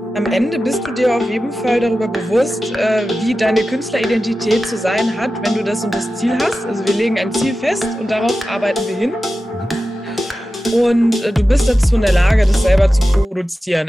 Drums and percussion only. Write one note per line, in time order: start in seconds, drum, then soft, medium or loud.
0.26 finger snap medium
0.26 open hi-hat medium
0.73 open hi-hat medium
0.85 finger snap medium
1.20 open hi-hat medium
1.67 open hi-hat medium
2.15 finger snap medium
2.15 open hi-hat medium
2.62 open hi-hat medium
2.74 finger snap medium
2.98 open hi-hat soft
3.09 open hi-hat medium
3.56 open hi-hat medium
4.04 finger snap medium
4.04 open hi-hat medium
4.51 open hi-hat medium
4.63 finger snap medium
4.98 open hi-hat medium
5.45 open hi-hat medium
5.93 finger snap medium
5.93 open hi-hat medium
6.40 open hi-hat medium
6.52 finger snap medium
6.87 open hi-hat medium
7.34 open hi-hat medium
7.82 finger snap medium
7.82 open hi-hat medium
8.29 open hi-hat medium
8.41 finger snap medium
8.76 open hi-hat medium
9.23 open hi-hat medium
9.70 finger snap medium
9.70 open hi-hat medium
10.18 open hi-hat medium
10.30 finger snap medium
10.54 open hi-hat soft
10.65 open hi-hat medium
11.12 open hi-hat medium
11.36 kick loud
11.59 open hi-hat medium
11.59 low bongo medium
11.83 kick loud
12.07 open hi-hat medium
12.30 kick loud
12.43 open hi-hat soft
12.54 open hi-hat medium
12.54 low bongo medium
12.78 kick medium
13.01 open hi-hat medium
13.14 low bongo medium